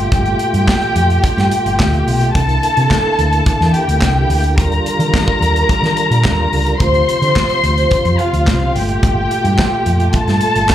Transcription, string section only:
Already playing: G4 G5
2.35 A4 A5
3.74 G4 G5
4.58 A#4 A#5
6.80 C5 C6
8.20 F4 F5
8.76 G4 G5
10.14 A4 A5

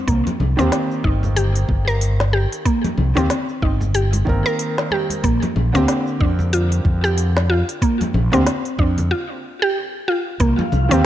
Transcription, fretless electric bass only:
0.07 C2
0.40 C2
0.59 D#2
1.04 G1
1.69 G1
2.98 C2
3.17 D#2
3.62 G1
4.27 G1
5.24 A#1
5.56 A#1
5.75 D2
6.20 F2
6.85 F2
8.14 A#1
8.33 D2
8.79 F2
10.40 C2
10.72 C2
10.91 D#2

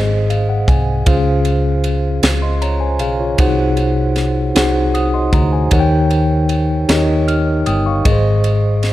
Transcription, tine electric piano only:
Already playing: G#2 G#4 C5 D#5
0.30 F5
0.49 F#5
0.68 G#5
1.06 C#3 C#4 F4 G#4 C5 F5
2.42 D#5 C6
2.62 C#5 A#5
2.80 C5 G#5
3.00 G#4 F5
3.19 F4 C#5
3.39 C3 D#4 F#4 G#4 C5 F#5
4.55 D#4 F#4 G#4 C5 F#5
4.94 F#5 D#6
5.14 D#5 C6
5.33 A#5
5.53 C5 G#5
5.72 D#3 D#4 G4 A#4 C#5 F#5
5.79 G5
6.88 D#4 G4 A#4 C#5 D#5
7.28 F6
7.66 G5 D#6
7.86 F5 C#6
8.05 G#2 G#4 A#4 D#5
8.12 C5

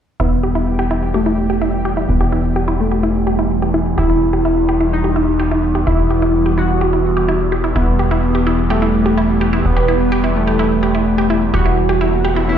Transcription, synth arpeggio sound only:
0.20 E4
0.43 G4
0.55 E4
0.79 G4
0.91 E4
1.14 G4
1.26 E4
1.50 G4
1.62 E4
1.85 G4
1.97 E4
2.21 G4
2.32 E4
2.56 G4
2.68 E4
2.91 G4
3.03 E4
3.27 G4
3.39 E4
3.62 G4
3.74 E4
3.98 G4
4.10 E4
4.33 G4
4.45 E4
4.69 G4
4.81 E4
5.04 G4
5.16 E4
5.40 G4
5.51 E4
5.75 G4
5.87 E4
6.10 G4
6.22 E4
6.46 G4
6.58 E4
6.81 G4
6.93 E4
7.17 G4
7.28 E4
7.52 G4
7.64 E4
7.76 E4
7.99 G4
8.11 E4
8.35 G4
8.47 E4
8.70 G4
8.82 E4
9.06 G4
9.18 E4
9.41 G4
9.53 E4
9.77 G4
9.88 E4
10.12 G4
10.24 E4
10.47 G4
10.59 E4
10.83 G4
10.95 E4
11.18 G4
11.30 E4
11.54 G4
11.66 E4
11.89 G4
12.01 E4
12.25 G4
12.36 E4

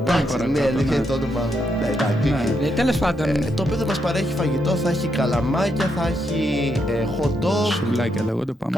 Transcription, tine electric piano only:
Already playing: A2 A3 G4 B4 C#5 E5
1.52 A2 A3 G4 B4 D#5
1.61 E5
2.47 D3 D4 F4 A4 C5
3.66 D3 D4 F4 A4 C5
4.37 D3 D4 F4 A4 B4
4.47 C5
5.58 D4 A4
6.05 G4 C5
6.29 A4 D5
6.53 C5 F5
6.75 G3 D4 F4 A4 A#4
7.46 G3 D4 F4 A4 A#4

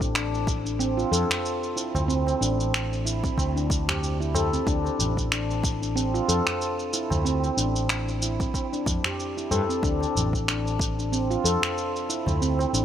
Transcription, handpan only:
Already playing: D4
0.15 D4
0.65 D4
0.79 C4
0.97 F4
1.12 A4
1.76 E4
2.08 C4
2.41 D4
3.05 E4
3.24 C4
3.56 D4
3.89 G4
4.20 E4
4.35 A4
4.53 C4
4.67 D4
5.32 D4
5.82 D4
5.96 C4
6.14 F4
6.29 A4
6.93 E4
7.25 C4
7.57 D4
8.22 E4
8.40 C4
8.73 D4
9.06 G4
9.37 E4
9.51 A4
9.69 C4
9.84 D4
10.48 D4
10.99 D4
11.12 C4
11.31 F4
11.45 A4
12.10 E4
12.42 C4
12.74 D4

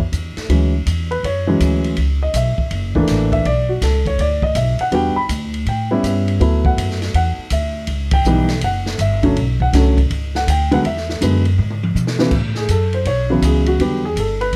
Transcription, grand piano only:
0.49 E3 F#3 G#3 C#4
1.11 B4
1.25 C#5
1.47 E3 F#3 G#3 C#4
2.23 D#5
2.36 E5
2.95 E3 A3 A#3 D4
3.33 E5
3.46 D5
3.69 F#4
3.83 A4
4.07 C#5
4.21 D5
4.43 D#5
4.56 E5
4.81 F#5
4.92 G3 B3 D4 F#4 G5
5.16 B5
5.69 G5
5.91 G3 B3 C#4 E4
6.06 E5
6.40 F#3 A3 B3 E4
6.66 F#5
7.16 F#5
7.52 E5
8.14 G5
8.26 E3 G3 B3 D#4
8.64 F#5
9.01 E5
9.23 D3 F#3 A3 C#4
9.62 F#5
9.74 D3 F#3 A3 C#4
10.36 F#5
10.50 G5
10.71 D3 F#3 G#3 B3 F#5
10.86 E5
11.21 D3 F#3 G#3 B3
12.19 C#3 E3 F#3 B3
12.57 G#4
12.71 A4
12.94 C5
13.07 C#5
13.30 C#3 E3 F#3 B3
13.45 G#4
13.68 F#4
13.80 D3 F#3 G3 B3 G4
14.05 G#4
14.19 A4
14.41 B4

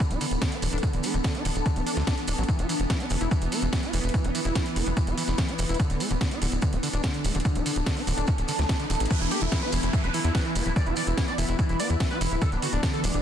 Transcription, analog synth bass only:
0.11 D1
0.31 D1
0.62 D1
0.73 D1
0.93 D1
1.14 D1
1.45 D1
1.55 D1
1.76 D1
1.97 D2
2.28 D1
2.38 A1
2.59 E1
2.80 E1
3.11 E1
3.21 E1
3.42 E1
3.62 E1
3.93 E1
4.04 E1
4.24 E1
4.45 E1
4.76 E1
4.87 E1
5.07 E1
5.28 E1
5.59 E1
5.69 E1
5.90 D1
6.11 D1
6.42 D1
6.52 D1
6.73 D1
6.93 D1
7.24 D1
7.35 D1
7.55 D1
7.76 D1
8.07 D1
8.18 D1
8.38 D1
8.59 D2
8.90 D1
9.00 A1
9.21 E1
9.42 E1
9.73 E1
9.83 E1
10.04 E1
10.24 E2
10.55 E1
10.66 D1
10.87 E1
11.07 E1
11.38 E1
11.49 E1
11.69 E1
11.90 E2
12.21 E1
12.31 D1
12.52 D1
12.73 D1
13.04 D1
13.14 D1

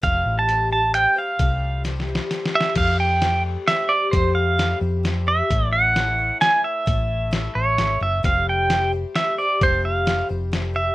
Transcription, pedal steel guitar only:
0.04 F5
0.39 A5
0.73 A5
0.95 G5
1.18 F5
2.55 E5
2.77 F5
3.00 G5
3.68 E5
3.89 D5
4.11 C5
4.35 F5
5.28 E5
5.73 F#5
6.41 G#5
6.64 E5
7.55 C#5
8.03 E5
8.25 F5
8.49 G5
9.16 E5
9.38 D5
9.63 C5
9.85 F5
10.76 E5

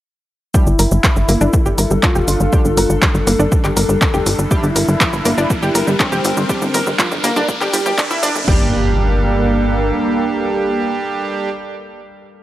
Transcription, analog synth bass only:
0.67 G1
0.79 G1
0.92 G1
1.16 G1
1.29 G1
1.41 G1
1.66 G1
1.78 G1
1.91 G1
2.15 F1
2.28 G1
2.40 G1
2.65 G1
2.77 G1
2.90 G1
3.14 G1
3.27 G1
3.39 G1
3.64 G1
3.77 G1
3.89 G1
4.14 F1
4.26 G1
4.39 G1
4.63 G1
4.76 G1
4.88 G1
5.13 G1
5.25 G1
5.38 G1
5.62 G1
5.75 G1
5.87 G1
6.12 F1
6.25 G1
6.37 G1
6.62 G1
6.74 G1
6.87 G1
7.12 G1
7.24 G1
7.36 G1
7.61 G1
7.73 G1
7.86 G1
8.10 F1
8.23 G1
8.35 G1
8.48 G1

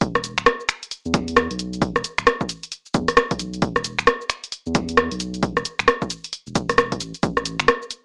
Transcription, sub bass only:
0.01 E1
0.38 D1
1.06 E2
1.50 B1
1.96 E1
2.18 D1
2.94 E2
3.31 B1
3.62 E1
3.99 D1
4.66 E2
5.11 B1
5.57 E1
5.79 D1
6.47 E1
6.55 E1
7.01 A1
7.23 A1
7.60 G1

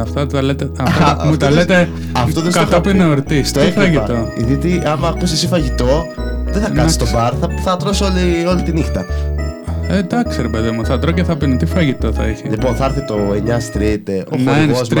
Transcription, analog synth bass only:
0.06 E2
2.68 C#2
3.13 C#3
3.26 A#1
3.85 A#1
4.00 C#2
4.43 C#2
5.01 B1
5.46 B2
5.60 A#1
6.18 A#1
6.33 B1
6.76 B1
7.34 D2
7.79 D3
7.93 C#2
8.51 C#2
8.66 D2
9.09 D2
9.67 E2
10.12 E3
10.25 D#2
10.83 D#2
10.99 E2
11.41 E2
12.00 C#2
12.44 C#3
12.58 A#1
13.16 A#1
13.32 C#2
13.74 C#2

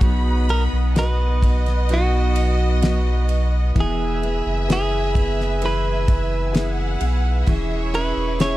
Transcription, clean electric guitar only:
0.50 A#4
0.99 B4
1.93 F#4
3.80 G#4
4.73 G#4
5.66 B4
7.95 B4
8.41 C#5

